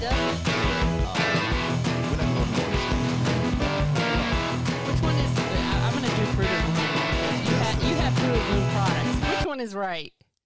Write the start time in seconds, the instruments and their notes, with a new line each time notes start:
0.10 distorted electric guitar E2 E3, transistor combo organ E4 G#4 C#5, kick, open hi-hat
0.29 distorted electric guitar E2, open hi-hat
0.46 distorted electric guitar A2 A3, transistor combo organ E4 G#4 C#5, snare, clap, open hi-hat
0.56 snare
0.63 distorted electric guitar E2 E3, kick, open hi-hat
0.82 distorted electric guitar E2, transistor combo organ E4 G#4 B4, kick, open hi-hat
0.99 kick, open hi-hat
1.15 distorted electric guitar A2 A3, transistor combo organ E4 G#4 D5, snare, clap
1.34 snare
1.50 distorted electric guitar E2 B2 E3, transistor combo organ E4 G#4 B4, kick, open hi-hat
1.68 distorted electric guitar E2 B2, open hi-hat
1.85 distorted electric guitar E2 B2, transistor combo organ E4 G#4 D5, snare, clap, open hi-hat
2.04 distorted electric guitar E2 B2, open hi-hat
2.13 kick
2.20 distorted electric guitar E2 B2, transistor combo organ E4 G#4 C#5, kick, open hi-hat
2.37 distorted electric guitar E2 B2, kick, open hi-hat
2.53 distorted electric guitar E2 B2, transistor combo organ E4 G#4 B4, clap, open hi-hat
2.58 snare
2.71 distorted electric guitar E2 B2 E3, kick, open hi-hat
2.90 distorted electric guitar E2 B2, transistor combo organ E4 G#4 B4, kick, open hi-hat
3.02 snare
3.07 distorted electric guitar E2 B2, open hi-hat
3.25 distorted electric guitar E2 B2, transistor combo organ E4 G#4 B4, snare, clap, open hi-hat
3.43 distorted electric guitar E2 B2, open hi-hat
3.53 kick
3.60 distorted electric guitar G2 D3 G3, transistor combo organ D4 G4 D5, kick, open hi-hat
3.78 distorted electric guitar G2 D3, kick, open hi-hat
3.95 distorted electric guitar A#2 F3, transistor combo organ F4 A#4 F5, snare, clap, open hi-hat
4.00 distorted electric guitar A#3
4.14 distorted electric guitar A#2 F3 A#3, kick, open hi-hat
4.31 distorted electric guitar E2 B2 E3, transistor combo organ G#4 B4 E5, kick, open hi-hat
4.49 distorted electric guitar E2 B2, open hi-hat
4.66 distorted electric guitar E2 B2, transistor combo organ G#4 B4 C#5, snare, clap, open hi-hat
4.85 distorted electric guitar E2 B2, open hi-hat
4.94 kick
5.03 distorted electric guitar E2 B2, transistor combo organ G#4 B4 C#5, kick, open hi-hat
5.19 distorted electric guitar E2 B2, kick, open hi-hat
5.37 distorted electric guitar E2 B2, transistor combo organ G#4 B4 E5, snare, clap, open hi-hat
5.55 distorted electric guitar E2 B2 E3, kick, open hi-hat
5.72 distorted electric guitar E2 B2, transistor combo organ G#4 B4 D5, kick, open hi-hat
5.90 distorted electric guitar E2 B2, open hi-hat
6.06 distorted electric guitar E2 B2, transistor combo organ G#4 B4 E5, snare, clap, open hi-hat
6.24 distorted electric guitar E2 B2, open hi-hat
6.34 kick
6.42 distorted electric guitar A2 E3 A3, transistor combo organ E4 A4 E5, kick, open hi-hat
6.60 distorted electric guitar A2 E3, kick, open hi-hat
6.76 distorted electric guitar A2 E3 A3, transistor combo organ E4 A4 E5, snare, clap
6.95 distorted electric guitar A2 E3 A3, snare
7.12 distorted electric guitar E2 B2 E3, transistor combo organ G#4 B4 E5, kick, open hi-hat, splash
7.23 snare
7.29 distorted electric guitar E2 B2, open hi-hat
7.46 distorted electric guitar E2 B2, transistor combo organ G#4 B4 E5, snare, clap, open hi-hat
7.65 distorted electric guitar E2 B2, open hi-hat
7.74 kick
7.81 distorted electric guitar E2 B2, transistor combo organ G#4 B4 E5, kick, open hi-hat
7.99 distorted electric guitar E2 B2, kick, open hi-hat
8.16 distorted electric guitar E2 B2, transistor combo organ G#4, snare, clap, open hi-hat
8.20 transistor combo organ B4 E5
8.33 distorted electric guitar E2 B2 E3, kick, open hi-hat
8.51 distorted electric guitar E2 B2, transistor combo organ G#4 B4 E5, kick, open hi-hat
8.69 distorted electric guitar E2 B2, open hi-hat
8.86 distorted electric guitar E2 B2, transistor combo organ G#4 B4 D5, snare, clap, open hi-hat
9.05 distorted electric guitar E2 B2, open hi-hat
9.14 kick
9.22 distorted electric guitar G2 D3 G3, transistor combo organ G4 D5 G5, kick, open hi-hat
9.40 distorted electric guitar G2 D3, kick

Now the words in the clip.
doesn't. Anyway, um, we're not gonna go through all these names, man. Let them hook them up. Which one is? I, I'm going to do Fruit of the Loom because you have you have Fruit of the Loom products. Which one is right?